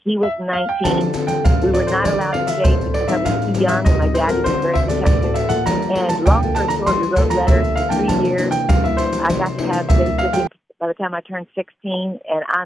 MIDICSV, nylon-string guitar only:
0, 0, Header, 1, 2, 480
1, 0, Start_track
1, 0, Key_signature, -1, "minor"
1, 0, Tempo, 602410
1, 680, Time_signature, 4, 2, 24, 8
1, 8345, End_track
2, 0, Start_track
2, 0, Title_t, "Nylon-string guitar"
2, 0, Program_c, 0, 24
2, 677, Note_on_c, 0, 50, 68
2, 679, Note_on_c, 0, 60, 61
2, 682, Note_on_c, 0, 65, 53
2, 684, Note_on_c, 0, 69, 64
2, 880, Note_off_c, 0, 60, 0
2, 881, Note_off_c, 0, 65, 0
2, 883, Note_off_c, 0, 69, 0
2, 910, Note_on_c, 0, 60, 50
2, 913, Note_on_c, 0, 65, 55
2, 916, Note_on_c, 0, 69, 62
2, 1135, Note_off_c, 0, 50, 0
2, 1140, Note_off_c, 0, 60, 0
2, 1142, Note_off_c, 0, 65, 0
2, 1142, Note_off_c, 0, 69, 0
2, 1157, Note_on_c, 0, 45, 64
2, 1286, Note_on_c, 0, 60, 54
2, 1291, Note_on_c, 0, 65, 60
2, 1293, Note_on_c, 0, 69, 63
2, 1614, Note_off_c, 0, 45, 0
2, 1638, Note_on_c, 0, 50, 69
2, 1725, Note_off_c, 0, 60, 0
2, 1726, Note_off_c, 0, 65, 0
2, 1728, Note_off_c, 0, 69, 0
2, 1865, Note_on_c, 0, 60, 62
2, 1870, Note_on_c, 0, 65, 56
2, 1873, Note_on_c, 0, 69, 63
2, 2014, Note_off_c, 0, 60, 0
2, 2015, Note_off_c, 0, 65, 0
2, 2017, Note_off_c, 0, 69, 0
2, 2095, Note_off_c, 0, 50, 0
2, 2114, Note_on_c, 0, 45, 60
2, 2116, Note_on_c, 0, 60, 47
2, 2118, Note_on_c, 0, 65, 47
2, 2121, Note_on_c, 0, 69, 56
2, 2342, Note_off_c, 0, 60, 0
2, 2344, Note_off_c, 0, 65, 0
2, 2346, Note_off_c, 0, 69, 0
2, 2458, Note_on_c, 0, 55, 57
2, 2463, Note_on_c, 0, 60, 71
2, 2466, Note_on_c, 0, 63, 73
2, 2573, Note_off_c, 0, 45, 0
2, 2596, Note_on_c, 0, 45, 64
2, 2792, Note_off_c, 0, 55, 0
2, 2792, Note_off_c, 0, 60, 0
2, 2793, Note_off_c, 0, 63, 0
2, 2830, Note_on_c, 0, 55, 65
2, 2835, Note_on_c, 0, 60, 58
2, 2836, Note_on_c, 0, 63, 56
2, 3054, Note_off_c, 0, 45, 0
2, 3061, Note_off_c, 0, 55, 0
2, 3062, Note_off_c, 0, 60, 0
2, 3064, Note_off_c, 0, 63, 0
2, 3081, Note_on_c, 0, 45, 68
2, 3205, Note_on_c, 0, 55, 67
2, 3210, Note_on_c, 0, 60, 53
2, 3213, Note_on_c, 0, 63, 66
2, 3405, Note_off_c, 0, 55, 0
2, 3407, Note_off_c, 0, 60, 0
2, 3409, Note_off_c, 0, 63, 0
2, 3426, Note_on_c, 0, 60, 71
2, 3430, Note_on_c, 0, 66, 65
2, 3434, Note_on_c, 0, 69, 70
2, 3537, Note_off_c, 0, 45, 0
2, 3560, Note_on_c, 0, 50, 70
2, 3876, Note_off_c, 0, 60, 0
2, 3876, Note_off_c, 0, 66, 0
2, 3879, Note_off_c, 0, 69, 0
2, 3899, Note_on_c, 0, 60, 57
2, 3905, Note_on_c, 0, 66, 63
2, 3908, Note_on_c, 0, 69, 68
2, 4017, Note_off_c, 0, 50, 0
2, 4039, Note_on_c, 0, 45, 62
2, 4112, Note_off_c, 0, 60, 0
2, 4114, Note_off_c, 0, 66, 0
2, 4116, Note_off_c, 0, 69, 0
2, 4168, Note_on_c, 0, 60, 56
2, 4171, Note_on_c, 0, 66, 69
2, 4175, Note_on_c, 0, 69, 63
2, 4367, Note_off_c, 0, 60, 0
2, 4369, Note_off_c, 0, 66, 0
2, 4369, Note_off_c, 0, 69, 0
2, 4384, Note_on_c, 0, 58, 68
2, 4390, Note_on_c, 0, 65, 70
2, 4390, Note_on_c, 0, 69, 75
2, 4497, Note_off_c, 0, 45, 0
2, 4520, Note_on_c, 0, 55, 68
2, 4715, Note_off_c, 0, 58, 0
2, 4716, Note_off_c, 0, 65, 0
2, 4718, Note_off_c, 0, 69, 0
2, 4745, Note_on_c, 0, 58, 60
2, 4749, Note_on_c, 0, 65, 54
2, 4754, Note_on_c, 0, 69, 58
2, 4977, Note_off_c, 0, 55, 0
2, 5000, Note_on_c, 0, 50, 66
2, 5075, Note_off_c, 0, 58, 0
2, 5078, Note_off_c, 0, 65, 0
2, 5079, Note_off_c, 0, 69, 0
2, 5125, Note_on_c, 0, 58, 61
2, 5130, Note_on_c, 0, 65, 60
2, 5133, Note_on_c, 0, 69, 67
2, 5457, Note_off_c, 0, 50, 0
2, 5478, Note_on_c, 0, 55, 65
2, 5566, Note_off_c, 0, 58, 0
2, 5568, Note_off_c, 0, 65, 0
2, 5569, Note_off_c, 0, 69, 0
2, 5712, Note_on_c, 0, 58, 55
2, 5716, Note_on_c, 0, 65, 56
2, 5719, Note_on_c, 0, 69, 66
2, 5919, Note_off_c, 0, 58, 0
2, 5921, Note_off_c, 0, 65, 0
2, 5922, Note_off_c, 0, 69, 0
2, 5937, Note_off_c, 0, 55, 0
2, 5961, Note_on_c, 0, 50, 58
2, 5962, Note_on_c, 0, 58, 54
2, 5964, Note_on_c, 0, 65, 50
2, 5970, Note_on_c, 0, 69, 56
2, 6284, Note_off_c, 0, 58, 0
2, 6286, Note_off_c, 0, 65, 0
2, 6287, Note_off_c, 0, 69, 0
2, 6301, Note_on_c, 0, 58, 65
2, 6305, Note_on_c, 0, 62, 66
2, 6308, Note_on_c, 0, 64, 72
2, 6419, Note_off_c, 0, 50, 0
2, 6441, Note_on_c, 0, 48, 71
2, 6634, Note_off_c, 0, 58, 0
2, 6635, Note_off_c, 0, 62, 0
2, 6637, Note_off_c, 0, 64, 0
2, 6675, Note_on_c, 0, 58, 49
2, 6680, Note_on_c, 0, 62, 50
2, 6684, Note_on_c, 0, 64, 58
2, 6898, Note_off_c, 0, 48, 0
2, 6905, Note_off_c, 0, 58, 0
2, 6906, Note_off_c, 0, 62, 0
2, 6909, Note_off_c, 0, 64, 0
2, 6919, Note_on_c, 0, 55, 67
2, 7045, Note_on_c, 0, 58, 67
2, 7049, Note_on_c, 0, 62, 62
2, 7052, Note_on_c, 0, 64, 64
2, 7377, Note_off_c, 0, 55, 0
2, 7404, Note_on_c, 0, 48, 73
2, 7486, Note_off_c, 0, 58, 0
2, 7488, Note_off_c, 0, 62, 0
2, 7489, Note_off_c, 0, 64, 0
2, 7638, Note_on_c, 0, 58, 56
2, 7642, Note_on_c, 0, 62, 54
2, 7644, Note_on_c, 0, 64, 64
2, 7782, Note_off_c, 0, 58, 0
2, 7783, Note_off_c, 0, 62, 0
2, 7785, Note_off_c, 0, 64, 0
2, 7860, Note_off_c, 0, 48, 0
2, 7888, Note_on_c, 0, 55, 59
2, 7893, Note_on_c, 0, 58, 51
2, 7893, Note_on_c, 0, 62, 44
2, 7897, Note_on_c, 0, 64, 47
2, 8209, Note_off_c, 0, 58, 0
2, 8210, Note_off_c, 0, 62, 0
2, 8212, Note_off_c, 0, 64, 0
2, 8232, Note_on_c, 0, 57, 61
2, 8235, Note_on_c, 0, 64, 62
2, 8241, Note_on_c, 0, 67, 67
2, 8342, Note_off_c, 0, 55, 0
2, 8345, Note_off_c, 0, 57, 0
2, 8345, Note_off_c, 0, 64, 0
2, 8345, Note_off_c, 0, 67, 0
2, 8345, End_track
0, 0, End_of_file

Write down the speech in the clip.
He was 19. We were not allowed to date because I was too young, and my daddy was very protective. And long story short, we wrote letters for three years. I got to have dates with him by the time I turned 16, and I